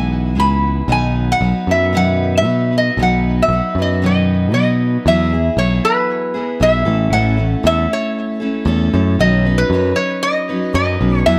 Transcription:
0.00 0.37 B1 medium
0.00 0.37 E3 medium
0.00 0.34 G#3 medium
0.00 0.36 B3 medium
0.00 0.36 E4 medium
0.00 0.38 B4 medium
0.00 0.39 G#5 loud
0.35 0.81 C#2 medium
0.35 0.89 G#3 medium
0.35 0.88 B3 medium
0.35 0.89 E4 medium
0.35 0.89 B4 medium
0.40 0.75 B5 medium
0.88 1.32 B1 medium
0.88 1.41 B2 medium
0.88 1.41 D#3 medium
0.88 1.41 F#3 medium
0.88 1.42 B3 medium
0.88 1.42 D#4 medium
0.88 1.44 B4 medium
0.92 1.27 G#5 medium
1.32 1.71 F#5 medium
1.41 1.52 B1 loud
1.41 1.67 F#3 medium
1.41 1.68 B3 medium
1.41 1.68 D#4 medium
1.41 1.68 B4 medium
1.67 2.46 F#2 medium
1.67 1.94 B3 soft
1.67 1.94 D#4 soft
1.67 1.94 B4 soft
1.67 1.96 E5 medium
1.72 1.93 F#3 soft
1.93 2.45 B2 medium
1.93 2.46 D#3 medium
1.93 2.42 F#3 medium
1.93 2.44 B3 medium
1.93 2.43 D#4 medium
1.93 2.46 B4 medium
1.93 2.35 F#5 medium
2.37 2.75 E5 medium
2.43 2.89 B2 medium
2.43 2.70 F#3 medium
2.43 2.71 B3 medium
2.43 2.71 D#4 medium
2.43 2.70 B4 medium
2.71 2.98 F#3 soft
2.71 2.98 B3 soft
2.71 2.98 D#4 soft
2.71 2.97 B4 soft
2.78 2.99 D#5 medium
2.97 3.41 B1 medium
2.97 3.50 B2 medium
2.97 3.50 D#3 medium
2.97 3.49 F#3 medium
2.97 3.51 B3 medium
2.97 3.51 D#4 medium
2.97 3.51 B4 medium
3.02 3.37 F#5 medium
3.42 3.80 E5 medium
3.48 3.60 B1 medium
3.48 3.76 F#3 medium
3.48 3.77 B3 medium
3.48 3.77 D#4 medium
3.53 3.77 B4 medium
3.75 4.53 F#2 medium
3.75 4.03 B4 medium
3.79 4.02 F#3 soft
3.79 4.02 B3 soft
3.79 4.03 D#4 soft
3.79 4.03 D#5 medium
4.02 4.54 B2 medium
4.02 4.54 D#3 medium
4.02 4.52 F#3 medium
4.02 4.53 B3 medium
4.02 4.55 D#4 medium
4.02 4.55 B4 medium
4.06 4.53 D#5 medium
4.53 4.96 B2 medium
4.53 5.05 F#3 medium
4.53 5.06 B3 medium
4.53 5.07 D#4 medium
4.53 5.07 B4 medium
4.53 5.02 D#5 medium
5.06 5.49 E2 medium
5.06 5.32 E3 medium
5.06 5.32 F#3 medium
5.06 5.32 B3 medium
5.06 5.33 E4 medium
5.06 5.31 G#4 medium
5.06 5.55 E5 medium
5.32 5.58 B3 soft
5.32 5.58 E4 soft
5.32 5.58 G#4 medium
5.57 5.79 B1 medium
5.57 6.35 F#3 medium
5.57 6.35 B3 medium
5.57 6.33 E4 medium
5.57 6.33 G#4 medium
5.57 5.82 C#5 medium
5.85 6.64 B4 medium
6.34 6.60 B3 soft
6.34 6.60 E4 soft
6.34 6.60 G#4 medium
6.60 6.82 B1 medium
6.60 6.86 F#3 medium
6.60 6.87 B3 medium
6.60 6.85 E4 medium
6.60 6.85 G#4 medium
6.60 7.15 E5 medium
6.85 7.08 A1 loud
6.85 7.11 A3 soft
6.85 7.12 C#4 soft
6.85 7.12 E4 medium
6.85 7.12 A4 medium
7.10 7.54 A1 medium
7.10 7.38 A2 medium
7.10 7.39 E3 medium
7.10 7.38 A3 medium
7.10 7.37 C#4 medium
7.10 7.36 E4 medium
7.10 7.35 A4 medium
7.10 7.66 F#5 loud
7.36 7.62 A3 soft
7.36 7.64 C#4 soft
7.36 7.64 E4 medium
7.36 7.63 A4 medium
7.63 7.86 E2 medium
7.63 8.41 A3 medium
7.63 8.41 C#4 medium
7.63 8.40 E4 medium
7.63 8.39 A4 medium
7.63 7.90 E5 loud
7.93 8.91 C#5 medium
8.40 8.64 A3 soft
8.40 8.65 C#4 soft
8.40 8.66 E4 soft
8.40 8.67 A4 medium
8.65 8.88 E2 medium
8.65 8.92 A3 medium
8.65 8.93 C#4 medium
8.65 8.92 E4 medium
8.65 8.92 A4 medium
8.93 9.15 F#2 loud
8.93 9.20 A3 soft
8.93 9.20 C#4 medium
8.93 9.19 E4 medium
8.93 9.19 A4 medium
9.19 9.63 B1 medium
9.19 9.45 B2 medium
9.19 9.46 D#3 medium
9.19 9.46 F#3 medium
9.19 9.46 C#4 medium
9.19 9.45 D#4 medium
9.19 9.44 B4 medium
9.19 9.56 D#5 medium
9.45 9.72 F#3 soft
9.45 9.72 C#4 soft
9.45 9.72 D#4 medium
9.45 9.71 B4 medium
9.58 9.98 B4 medium
9.70 9.92 F#2 loud
9.70 10.50 F#3 medium
9.70 10.49 C#4 medium
9.74 10.48 D#4 medium
9.74 10.48 B4 medium
9.96 10.23 C#5 medium
10.23 10.74 D#5 loud
10.49 10.73 F#3 soft
10.49 10.74 C#4 soft
10.49 10.74 D#4 medium
10.49 10.75 B4 medium
10.74 10.96 F#2 medium
10.74 11.01 F#3 medium
10.74 11.00 C#4 medium
10.74 11.01 D#4 medium
10.74 10.99 B4 medium
10.74 11.26 D#5 medium
11.01 11.23 B1 loud
11.01 11.25 F#3 soft
11.01 11.27 C#4 soft
11.01 11.27 D#4 soft
11.01 11.27 B4 medium
11.26 11.39 E2 loud
11.26 11.39 E3 medium
11.26 11.39 F#3 medium
11.26 11.39 B3 medium
11.26 11.39 E4 medium
11.26 11.39 G#4 medium
11.26 11.39 E5 medium

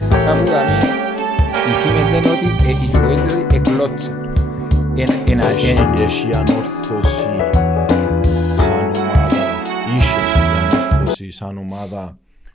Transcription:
0.00 0.10 G#1 medium
0.00 0.12 F#3 medium
0.00 0.12 E4 medium
0.00 0.12 G#4 medium
0.00 0.14 A4 soft
0.00 0.16 B4 medium
0.10 0.42 A1 loud
0.10 2.92 G3 medium
0.10 2.89 A3 medium
0.10 0.40 C#4 medium
0.10 2.92 C#4 medium
0.10 0.40 E4 medium
0.10 2.90 G4 medium
0.10 0.40 G4 loud
0.10 2.92 G4 medium
0.10 2.91 A#4 medium
0.10 2.91 C#5 medium
0.10 kick loud
0.10 closed hi-hat loud
0.34 snare soft
0.46 1.14 A#3 medium
0.46 1.14 C#4 medium
0.46 1.14 G4 medium
0.46 0.75 A4 medium
0.46 0.75 A5 medium
0.46 closed hi-hat medium
0.68 0.81 G1 medium
0.68 closed hi-hat medium
0.81 1.10 G4 medium
0.81 1.10 G5 loud
0.81 snare loud
0.81 closed hi-hat loud
1.16 1.45 A4 loud
1.16 1.45 A5 loud
1.16 closed hi-hat medium
1.39 kick loud
1.51 2.19 G3 loud
1.51 2.20 A#3 loud
1.51 2.20 C#4 loud
1.51 2.19 G4 loud
1.51 2.19 G5 loud
1.51 closed hi-hat medium
1.74 muted fingered electric bass stroke soft
1.89 2.19 A1 medium
1.89 closed hi-hat medium
2.22 2.75 G4 loud
2.22 2.75 G5 loud
2.22 snare loud
2.22 closed hi-hat loud
2.45 2.57 A1 medium
2.59 2.90 C#2 medium
2.59 kick medium
2.59 open hi-hat medium
2.93 3.25 D2 loud
2.93 5.37 D3 medium
2.93 5.74 D3 medium
2.93 5.75 A3 medium
2.93 5.74 B3 medium
2.93 5.37 D4 medium
2.93 7.85 F#4 medium
2.93 5.38 F#4 medium
2.93 3.03 A4 medium
2.93 kick medium
2.93 closed hi-hat loud
3.03 5.41 B4 medium
3.15 snare soft
3.15 closed hi-hat soft
3.30 closed hi-hat medium
3.50 3.63 C#2 medium
3.50 kick loud
3.50 closed hi-hat medium
3.65 snare loud
3.65 closed hi-hat loud
4.01 closed hi-hat medium
4.36 kick medium
4.36 closed hi-hat medium
4.58 muted fingered electric bass stroke soft
4.71 5.02 D2 medium
4.71 kick medium
4.71 closed hi-hat medium
5.07 muted fingered electric bass stroke soft
5.07 snare loud
5.07 closed hi-hat medium
5.27 5.40 B1 medium
5.27 kick loud
5.41 5.77 D3 medium
5.41 5.77 D4 medium
5.41 5.77 F#4 medium
5.41 5.77 B4 medium
5.41 open hi-hat medium
5.63 5.77 D2 medium
5.77 6.07 E2 loud
5.77 7.85 E3 medium
5.77 7.88 E3 medium
5.77 7.85 D4 medium
5.77 8.57 D4 medium
5.77 7.86 F#4 medium
5.77 11.14 G#5 medium
5.77 kick loud
5.77 closed hi-hat loud
5.81 6.83 G#4 medium
5.97 snare soft
5.97 closed hi-hat medium
6.12 closed hi-hat medium
6.33 6.45 D2 medium
6.33 closed hi-hat medium
6.47 snare loud
6.47 closed hi-hat loud
6.83 closed hi-hat medium
7.04 7.18 G#4 medium
7.04 7.18 C#5 medium
7.04 kick loud
7.18 7.38 G#4 soft
7.18 7.38 D5 medium
7.18 closed hi-hat medium
7.39 7.53 B4 medium
7.39 7.53 E5 medium
7.39 muted fingered electric bass stroke soft
7.53 7.84 E2 medium
7.53 7.74 C#5 medium
7.53 7.74 F#5 medium
7.53 kick medium
7.53 closed hi-hat medium
7.76 7.88 G#4 medium
7.76 8.08 D5 medium
7.89 8.06 F2 medium
7.89 8.60 D4 medium
7.89 8.59 F4 medium
7.89 8.57 G#4 medium
7.89 8.60 B4 medium
7.89 8.59 B4 medium
7.89 snare loud
7.89 closed hi-hat medium
8.10 8.22 E2 medium
8.24 8.60 E2 medium
8.24 kick medium
8.24 open hi-hat medium
8.57 8.90 F#2 loud
8.57 11.01 F#3 medium
8.57 11.14 F#3 medium
8.57 8.87 A3 medium
8.57 11.14 A3 medium
8.57 8.87 C#4 medium
8.57 11.02 E4 medium
8.57 11.14 E4 medium
8.57 8.87 F#4 medium
8.57 11.02 G#4 medium
8.57 11.03 A4 medium
8.57 kick loud
8.57 closed hi-hat medium
8.94 9.61 A3 medium
8.94 9.61 C#4 medium
8.94 9.61 E4 medium
8.94 9.22 F#4 medium
8.94 9.22 F#5 medium
8.94 closed hi-hat medium
9.15 9.28 D2 medium
9.15 kick loud
9.29 9.58 E4 medium
9.29 9.57 E5 loud
9.29 snare loud
9.29 closed hi-hat loud
9.63 9.92 F#4 medium
9.63 9.92 F#5 loud
9.63 closed hi-hat medium
9.98 11.02 A3 loud
9.98 11.02 C#4 loud
9.98 10.66 E4 loud
9.98 11.02 E4 loud
9.98 10.66 E5 loud
9.98 kick medium
9.98 closed hi-hat medium
10.22 muted fingered electric bass stroke soft
10.35 10.66 E2 medium
10.35 kick medium
10.35 closed hi-hat medium
10.71 muted fingered electric bass stroke soft
10.71 snare loud
10.71 closed hi-hat medium
10.91 11.04 C#2 medium
10.91 kick loud
11.06 11.14 F#3 medium
11.06 11.14 E4 soft
11.06 11.14 G#4 medium
11.06 11.14 B4 medium
11.06 open hi-hat medium

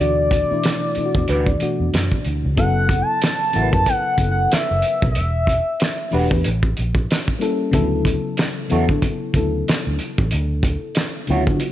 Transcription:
0.00 0.43 D2 loud
0.00 0.45 B2 medium
0.00 0.45 E3 medium
0.00 0.45 A3 medium
0.00 0.46 D4 medium
0.00 1.06 F#4 medium
0.00 2.25 D5 medium
0.31 kick medium
0.31 closed hi-hat medium
0.49 0.92 B2 medium
0.49 0.93 E3 medium
0.49 0.93 A3 medium
0.49 0.93 D4 medium
0.49 0.94 E4 medium
0.49 muted fingered electric bass stroke soft
0.64 snare loud
0.64 closed hi-hat medium
0.95 1.56 B2 medium
0.95 1.56 E3 medium
0.95 1.57 A3 medium
0.95 1.57 D4 medium
0.95 muted fingered electric bass stroke soft
0.95 closed hi-hat soft
0.99 1.05 E4 medium
1.06 1.61 F#4 medium
1.15 1.27 E2 medium
1.15 kick loud
1.28 1.56 D2 medium
1.28 1.45 D4 medium
1.28 1.46 F#4 medium
1.28 1.46 B4 medium
1.28 closed hi-hat medium
1.46 kick medium
1.59 2.50 B2 medium
1.59 2.50 E3 medium
1.59 2.51 A3 medium
1.59 2.51 D4 medium
1.59 2.52 F#4 medium
1.59 muted fingered electric bass stroke soft
1.59 closed hi-hat medium
1.80 1.91 E2 medium
1.94 2.09 F#2 medium
1.94 snare medium
1.94 closed hi-hat medium
2.12 kick medium
2.25 2.46 D2 medium
2.25 closed hi-hat medium
2.45 2.56 C#2 medium
2.55 3.01 F#1 loud
2.55 3.46 C#3 medium
2.55 3.47 F#3 medium
2.55 3.48 B3 medium
2.55 3.48 E4 medium
2.55 3.48 A4 medium
2.55 3.03 F#5 medium
2.55 kick medium
2.55 closed hi-hat medium
2.89 kick medium
2.89 closed hi-hat medium
3.02 3.22 A5 medium
3.22 3.90 A5 loud
3.22 snare loud
3.22 closed hi-hat medium
3.52 3.71 A1 medium
3.52 4.13 C#3 medium
3.52 4.14 F#3 medium
3.52 3.68 A3 medium
3.52 4.14 B3 medium
3.52 4.14 E4 medium
3.52 3.68 E4 medium
3.52 3.68 F#4 medium
3.52 3.62 A#4 medium
3.52 closed hi-hat medium
3.62 4.18 B4 medium
3.73 3.85 F#2 medium
3.73 kick loud
3.86 4.30 F#5 loud
3.86 kick medium
3.86 closed hi-hat medium
4.17 4.46 F#1 medium
4.17 5.15 C#3 medium
4.17 5.15 F#3 medium
4.17 5.15 B3 medium
4.17 5.16 E4 medium
4.17 5.16 A4 medium
4.17 kick medium
4.17 closed hi-hat medium
4.31 4.54 F#5 medium
4.52 5.10 E5 medium
4.52 muted fingered electric bass stroke soft
4.52 snare medium
4.52 closed hi-hat medium
4.71 4.82 F#1 medium
4.82 closed hi-hat medium
5.02 5.18 B1 medium
5.02 kick medium
5.10 5.19 D#5 medium
5.15 5.59 E1 medium
5.15 6.13 E5 medium
5.15 closed hi-hat medium
5.47 kick medium
5.47 closed hi-hat medium
5.80 snare loud
5.80 closed hi-hat medium
6.11 6.29 E1 medium
6.11 6.44 E3 medium
6.11 6.26 G3 medium
6.11 6.44 A3 medium
6.11 6.45 D4 medium
6.11 6.26 D4 medium
6.11 6.26 F#4 medium
6.11 6.45 G4 medium
6.11 6.45 B4 medium
6.11 open hi-hat soft
6.31 6.43 E2 medium
6.31 kick loud
6.44 6.73 A1 loud
6.44 closed hi-hat medium
6.63 kick medium
6.77 7.05 A#1 medium
6.77 closed hi-hat medium
6.95 kick loud
7.11 snare loud
7.11 closed hi-hat medium
7.28 kick medium
7.39 7.70 G3 medium
7.39 7.71 A#3 medium
7.39 7.71 C#4 medium
7.39 7.71 E4 medium
7.39 7.72 A4 loud
7.39 closed hi-hat medium
7.71 8.17 D2 medium
7.71 8.63 C#3 loud
7.71 7.80 F3 medium
7.71 8.63 B3 medium
7.71 8.64 E4 loud
7.71 8.64 A4 loud
7.71 kick medium
7.71 closed hi-hat medium
7.79 8.66 F#3 loud
8.05 kick medium
8.05 closed hi-hat medium
8.37 snare loud
8.37 closed hi-hat medium
8.69 8.87 E2 medium
8.69 9.30 C#3 medium
8.69 9.30 F#3 medium
8.69 9.30 B3 medium
8.69 9.31 E4 medium
8.69 8.84 E4 medium
8.69 8.84 F#4 medium
8.69 9.31 A4 medium
8.69 8.84 C#5 medium
8.69 closed hi-hat soft
8.89 9.01 D3 medium
8.89 kick loud
9.02 kick medium
9.02 closed hi-hat medium
9.34 9.62 D2 medium
9.34 10.55 C#3 medium
9.34 10.55 F#3 medium
9.34 10.55 B3 medium
9.34 10.55 E4 medium
9.34 10.56 A4 medium
9.34 kick medium
9.34 closed hi-hat medium
9.68 muted fingered electric bass stroke soft
9.68 snare loud
9.68 closed hi-hat medium
9.87 9.98 D2 medium
9.99 closed hi-hat medium
10.18 10.30 A1 medium
10.18 kick medium
10.31 10.76 D2 loud
10.31 closed hi-hat medium
10.63 kick medium
10.63 closed hi-hat medium
10.95 snare loud
10.95 closed hi-hat medium
11.27 11.45 D2 medium
11.27 11.71 C#3 medium
11.27 11.71 F#3 medium
11.27 11.71 B3 medium
11.27 11.71 E4 medium
11.27 11.42 E4 medium
11.27 11.37 F4 medium
11.27 11.43 F#4 medium
11.27 closed hi-hat medium
11.32 11.43 C#5 medium
11.37 11.71 F#4 medium
11.47 11.59 D3 medium
11.47 kick loud
11.60 closed hi-hat medium

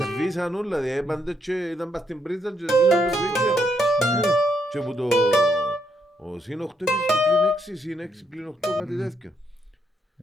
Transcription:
0.00 0.23 G4 medium
2.69 2.90 C5 medium
2.91 3.12 F4 medium
3.13 3.34 G#4 medium
3.35 3.57 C5 medium
3.57 3.78 B4 medium
3.79 4.01 D5 medium
4.01 4.23 F5 loud
4.24 4.85 D5 medium
5.11 5.33 B4 medium
5.33 5.74 D5 loud
6.87 7.09 C5 medium
7.09 7.50 D#5 medium
8.64 8.80 D#5 medium

